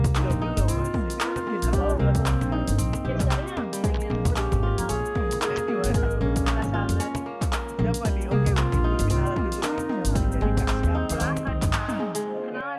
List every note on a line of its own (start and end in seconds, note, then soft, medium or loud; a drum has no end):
0.00 0.25 C2 loud
0.00 1.72 G3 medium
0.00 0.94 A#3 loud
0.00 0.21 C#4 loud
0.00 0.37 A#4 medium
0.04 cajon bass loud
0.04 kick loud
0.04 open hi-hat medium
0.04 shaker medium
0.15 0.68 C4 medium
0.15 0.70 D#4 loud
0.15 clap loud
0.15 open hi-hat soft
0.15 shaker medium
0.30 0.50 A#1 loud
0.30 cajon bass medium
0.30 cajon slap medium
0.30 shaker soft
0.42 2.04 D#4 loud
0.57 0.65 G1 loud
0.57 open hi-hat medium
0.57 shaker medium
0.68 0.80 C2 medium
0.68 2.25 C4 medium
0.68 1.20 F4 loud
0.68 open hi-hat soft
0.68 shaker medium
0.85 shaker soft
0.94 1.46 A#3 medium
0.94 kick medium
0.94 cajon slap medium
0.94 mid tom medium
1.10 open hi-hat medium
1.10 shaker medium
1.20 1.75 F4 loud
1.20 2.48 A#4 medium
1.20 clap loud
1.20 open hi-hat soft
1.20 shaker medium
1.36 cajon slap medium
1.36 shaker soft
1.47 1.99 A#3 medium
1.47 mid tom medium
1.62 1.95 A#1 medium
1.62 open hi-hat medium
1.62 shaker medium
1.73 3.71 G3 medium
1.73 2.01 G4 loud
1.73 kick loud
1.73 open hi-hat soft
1.73 shaker medium
1.90 shaker soft
1.99 2.35 C2 loud
1.99 3.57 A#3 medium
1.99 3.05 C4 loud
2.15 kick loud
2.15 open hi-hat medium
2.15 shaker medium
2.26 2.78 C4 medium
2.26 clap medium
2.26 open hi-hat soft
2.26 shaker medium
2.41 2.60 A#1 loud
2.41 cajon slap medium
2.41 shaker soft
2.52 4.14 D#4 medium
2.68 2.76 G1 loud
2.68 open hi-hat medium
2.68 shaker medium
2.78 2.90 A#1 medium
2.78 4.43 C4 medium
2.78 open hi-hat soft
2.78 shaker medium
2.93 cajon slap medium
2.93 shaker soft
3.05 3.20 A#1 loud
3.05 3.31 G4 medium
3.20 3.28 C2 medium
3.20 kick loud
3.20 clap soft
3.20 open hi-hat medium
3.20 shaker medium
3.31 3.90 G4 medium
3.31 clap medium
3.31 open hi-hat soft
3.31 shaker medium
3.48 shaker soft
3.57 4.10 A#3 medium
3.57 cajon slap medium
3.57 mid tom medium
3.73 3.89 G3 medium
3.73 open hi-hat medium
3.73 shaker medium
3.84 5.93 G#3 medium
3.84 kick loud
3.84 open hi-hat soft
3.84 shaker medium
4.00 shaker soft
4.10 4.46 A#1 medium
4.10 5.15 A#3 medium
4.10 mid tom medium
4.25 cajon bass medium
4.25 kick loud
4.25 open hi-hat medium
4.25 shaker medium
4.36 4.89 C#4 medium
4.36 4.90 G4 loud
4.36 clap medium
4.36 open hi-hat soft
4.36 shaker medium
4.52 4.71 G#1 loud
4.52 cajon bass medium
4.52 cajon slap medium
4.52 shaker soft
4.63 6.14 F4 medium
4.78 4.86 F2 loud
4.78 open hi-hat medium
4.78 shaker medium
4.89 5.01 A#1 medium
4.89 6.47 C#4 medium
4.89 5.41 G#4 loud
4.89 open hi-hat soft
4.89 shaker medium
5.05 shaker soft
5.15 5.68 A#3 medium
5.15 kick medium
5.15 cajon slap medium
5.15 mid tom medium
5.31 open hi-hat medium
5.31 shaker medium
5.42 5.91 G#4 loud
5.42 6.69 A#4 medium
5.42 clap medium
5.42 open hi-hat soft
5.42 shaker soft
5.57 cajon slap medium
5.57 shaker soft
5.68 6.20 A#3 medium
5.68 mid tom medium
5.84 6.16 G#1 medium
5.84 open hi-hat medium
5.84 shaker medium
5.94 8.10 G#3 medium
5.94 6.19 A#4 loud
5.94 kick loud
5.94 open hi-hat soft
5.94 shaker medium
6.10 shaker soft
6.21 6.56 A#1 loud
6.21 7.26 A#3 loud
6.21 7.22 C#4 medium
6.36 kick medium
6.36 open hi-hat soft
6.36 shaker medium
6.47 6.99 C#4 medium
6.47 clap loud
6.47 open hi-hat soft
6.47 shaker soft
6.62 6.81 G#1 loud
6.62 cajon slap medium
6.62 shaker soft
6.74 8.25 F4 loud
6.89 6.97 F2 loud
6.89 open hi-hat medium
6.89 shaker medium
7.00 8.64 C#4 medium
7.00 open hi-hat soft
7.00 shaker medium
7.15 cajon slap medium
7.15 shaker soft
7.26 7.78 A#3 medium
7.41 kick medium
7.41 clap soft
7.41 open hi-hat medium
7.41 shaker medium
7.52 8.80 A#4 medium
7.52 clap medium
7.52 open hi-hat soft
7.52 shaker medium
7.69 shaker soft
7.79 7.90 A#1 loud
7.79 8.31 A#3 medium
7.79 mid tom medium
7.94 open hi-hat medium
7.94 shaker medium
8.05 10.14 G3 medium
8.05 kick loud
8.05 open hi-hat soft
8.05 shaker medium
8.21 shaker soft
8.31 8.67 C2 loud
8.31 9.36 A#3 loud
8.31 8.59 G#4 loud
8.31 mid tom medium
8.46 cajon bass medium
8.46 kick loud
8.46 open hi-hat medium
8.46 shaker medium
8.57 9.10 C4 medium
8.57 9.10 F4 loud
8.57 clap medium
8.57 open hi-hat soft
8.57 shaker soft
8.72 8.92 A#1 loud
8.72 cajon bass medium
8.72 cajon slap medium
8.72 shaker soft
8.84 10.46 D#4 loud
8.99 9.08 G1 loud
8.99 open hi-hat medium
8.99 shaker medium
9.10 9.22 C2 medium
9.10 10.68 C4 loud
9.10 9.65 F4 loud
9.10 open hi-hat soft
9.10 shaker medium
9.26 shaker soft
9.36 9.89 A#3 medium
9.36 kick medium
9.36 cajon slap medium
9.36 mid tom medium
9.52 open hi-hat medium
9.52 shaker medium
9.63 10.17 D#4 loud
9.63 10.90 A#4 medium
9.63 clap medium
9.63 open hi-hat soft
9.63 shaker medium
9.78 cajon slap medium
9.78 shaker soft
9.89 11.82 A#3 medium
9.89 mid tom medium
10.05 10.38 G#1 medium
10.05 open hi-hat medium
10.05 shaker medium
10.15 12.31 G3 medium
10.15 11.73 C4 loud
10.15 kick loud
10.15 open hi-hat soft
10.15 shaker medium
10.32 shaker soft
10.41 10.78 G#1 medium
10.41 11.99 G#3 loud
10.41 cajon slap medium
10.41 mid tom medium
10.57 kick medium
10.57 cajon bass medium
10.57 open hi-hat medium
10.57 shaker medium
10.68 11.20 C4 medium
10.68 clap medium
10.68 open hi-hat soft
10.68 shaker medium
10.83 11.02 D#2 loud
10.83 cajon slap medium
10.83 shaker soft
10.95 11.47 D#4 loud
11.09 11.18 D#2 loud
11.09 open hi-hat medium
11.09 shaker medium
11.20 11.32 D#2 medium
11.20 11.73 C4 medium
11.20 open hi-hat soft
11.20 shaker medium
11.37 cajon slap medium
11.37 shaker soft
11.47 11.64 D#2 loud
11.47 11.88 D#4 medium
11.47 kick medium
11.62 11.71 G#1 medium
11.62 kick loud
11.62 clap soft
11.62 open hi-hat medium
11.62 shaker medium
11.73 12.61 C4 medium
11.73 clap loud
11.73 open hi-hat soft
11.73 shaker medium
11.88 12.61 D#4 medium
11.88 mid tom medium
11.88 shaker soft
11.99 12.14 G#3 medium
11.99 mid tom medium
12.15 12.31 G#3 loud
12.15 open hi-hat medium
12.15 shaker medium
12.26 12.61 A#3 medium
12.26 12.61 F4 medium
12.26 12.61 C5 medium